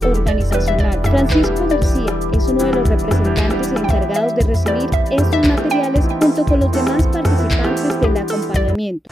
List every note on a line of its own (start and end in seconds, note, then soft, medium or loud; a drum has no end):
0.00 3.85 E1 medium
0.00 0.37 E3 medium
0.00 0.38 G3 medium
0.00 0.38 B3 medium
0.00 0.38 D4 medium
0.00 0.38 G4 medium
0.00 3.85 G4 medium
0.00 0.26 A4 loud
0.00 3.85 E5 medium
0.00 7.99 B5 medium
0.00 3.85 D6 medium
0.00 shaker loud
0.14 shaker soft
0.27 0.50 D5 loud
0.27 kick medium
0.27 shaker medium
0.40 mid tom medium
0.40 shaker soft
0.51 0.94 E3 medium
0.51 0.94 G3 medium
0.51 0.95 B3 medium
0.51 0.95 D4 medium
0.51 0.95 E4 medium
0.51 0.66 B4 loud
0.51 0.53 D5 medium
0.51 cross-stick medium
0.51 shaker loud
0.66 0.80 E5 loud
0.66 shaker medium
0.79 0.91 D5 loud
0.79 kick loud
0.79 shaker medium
0.92 shaker medium
1.04 1.15 E3 medium
1.04 1.15 G3 medium
1.04 1.15 B3 medium
1.04 1.16 D4 medium
1.04 1.16 A4 medium
1.04 1.17 E5 loud
1.04 cross-stick medium
1.04 mid tom medium
1.04 shaker medium
1.17 1.38 E3 medium
1.17 1.38 G3 medium
1.17 1.39 B3 medium
1.17 1.39 D4 medium
1.17 1.39 E4 medium
1.17 shaker medium
1.30 1.71 B4 medium
1.30 kick medium
1.30 clap medium
1.30 shaker medium
1.43 1.74 E3 medium
1.43 1.74 G3 medium
1.43 1.75 B3 medium
1.43 1.75 D4 medium
1.43 1.75 G4 medium
1.43 cross-stick medium
1.43 shaker soft
1.56 shaker loud
1.70 3.21 D5 medium
1.70 shaker soft
1.81 2.44 E3 medium
1.81 2.44 G3 medium
1.81 2.45 B3 medium
1.81 2.45 D4 medium
1.81 2.45 G4 medium
1.81 kick loud
1.81 shaker medium
1.95 shaker soft
2.08 cross-stick loud
2.08 shaker loud
2.21 shaker medium
2.34 kick medium
2.34 shaker medium
2.47 shaker medium
2.59 3.01 E3 medium
2.59 3.01 G3 medium
2.59 3.02 B3 medium
2.59 3.02 D4 medium
2.59 3.02 E4 loud
2.59 shaker loud
2.73 cross-stick medium
2.73 shaker medium
2.85 kick loud
2.85 shaker medium
2.99 shaker medium
3.11 3.22 E3 medium
3.11 3.22 G3 medium
3.11 3.22 B3 medium
3.11 3.22 D4 medium
3.11 3.23 E4 loud
3.11 cross-stick medium
3.11 mid tom medium
3.11 shaker medium
3.24 3.45 E3 medium
3.24 3.45 G3 medium
3.24 3.45 B3 medium
3.24 3.46 D4 medium
3.24 3.46 G4 medium
3.24 shaker medium
3.37 kick medium
3.37 clap medium
3.37 shaker medium
3.50 3.81 E3 medium
3.50 3.81 G3 medium
3.50 3.82 B3 medium
3.50 3.82 D4 medium
3.50 3.82 G4 loud
3.50 cross-stick medium
3.50 shaker soft
3.63 shaker loud
3.76 cross-stick medium
3.76 shaker soft
3.84 3.90 G5 medium
3.88 4.51 E3 medium
3.88 4.51 A3 medium
3.88 4.52 B3 medium
3.88 4.52 C4 medium
3.88 4.52 G4 medium
3.88 7.99 A4 medium
3.88 4.15 E5 medium
3.88 7.99 G5 medium
3.88 7.99 C6 medium
3.88 kick loud
3.88 shaker medium
4.02 shaker soft
4.14 4.63 E5 loud
4.14 shaker loud
4.28 shaker soft
4.41 kick medium
4.41 shaker medium
4.54 mid tom medium
4.54 shaker soft
4.66 5.08 E3 medium
4.66 5.08 A3 medium
4.66 5.08 B3 medium
4.66 5.09 C4 medium
4.66 5.09 G4 medium
4.66 4.94 D5 medium
4.66 cross-stick medium
4.66 shaker loud
4.80 shaker medium
4.92 5.32 E5 loud
4.92 kick loud
4.92 shaker medium
5.06 shaker medium
5.18 5.29 E3 medium
5.18 5.29 A3 medium
5.18 5.29 B3 medium
5.18 5.29 C4 medium
5.18 5.30 G4 medium
5.18 cross-stick medium
5.18 mid tom medium
5.18 shaker medium
5.31 5.52 E3 medium
5.31 5.52 A3 medium
5.31 5.52 B3 medium
5.31 5.53 C4 medium
5.31 5.53 D4 medium
5.31 5.68 E5 loud
5.31 shaker medium
5.44 kick medium
5.44 clap medium
5.44 shaker medium
5.57 5.88 E3 medium
5.57 5.88 A3 medium
5.57 5.89 B3 medium
5.57 5.89 C4 medium
5.57 5.89 G4 medium
5.57 cross-stick medium
5.57 shaker soft
5.70 6.44 G5 loud
5.70 shaker loud
5.84 shaker soft
5.95 6.58 E3 medium
5.95 6.58 A3 medium
5.95 6.58 B3 medium
5.95 6.59 C4 medium
5.95 6.03 D#4 medium
5.95 kick loud
5.95 shaker medium
6.03 6.62 E4 medium
6.09 shaker medium
6.21 cross-stick loud
6.21 open hi-hat medium
6.21 shaker loud
6.35 shaker soft
6.47 kick medium
6.47 shaker medium
6.61 mid tom medium
6.61 shaker soft
6.73 7.15 E3 medium
6.73 7.15 A3 medium
6.73 7.15 B3 medium
6.73 7.16 C4 medium
6.73 7.16 A4 loud
6.73 open hi-hat medium
6.73 shaker loud
6.87 cross-stick medium
6.87 shaker medium
6.99 kick loud
6.99 shaker medium
7.13 shaker medium
7.24 7.36 E3 medium
7.24 7.36 A3 medium
7.24 7.36 B3 medium
7.24 7.36 C4 medium
7.24 7.36 A4 loud
7.24 cross-stick medium
7.24 mid tom medium
7.24 open hi-hat medium
7.24 shaker medium
7.38 7.59 E3 medium
7.38 7.59 A3 medium
7.38 7.59 B3 medium
7.38 7.59 C4 medium
7.38 7.60 E4 medium
7.38 shaker medium
7.51 kick medium
7.51 clap medium
7.51 shaker medium
7.64 7.95 E3 medium
7.64 7.95 A3 medium
7.64 7.95 B3 medium
7.64 7.96 C4 medium
7.64 7.96 G4 loud
7.64 cross-stick medium
7.64 shaker soft
7.77 open hi-hat medium
7.77 shaker medium
7.90 cross-stick medium
7.90 shaker medium
8.02 8.65 E3 medium
8.02 8.65 G3 medium
8.02 8.65 B3 medium
8.02 8.66 D4 medium
8.02 8.75 G4 medium
8.02 8.66 G4 medium
8.02 8.30 G4 loud
8.02 8.75 E5 medium
8.02 8.75 B5 medium
8.02 8.75 D6 medium
8.02 kick loud
8.02 shaker medium
8.16 shaker soft
8.28 8.56 A4 loud
8.28 open hi-hat medium
8.28 shaker loud
8.42 shaker medium
8.54 8.75 D5 loud
8.54 kick medium
8.54 shaker medium
8.68 mid tom medium
8.68 shaker soft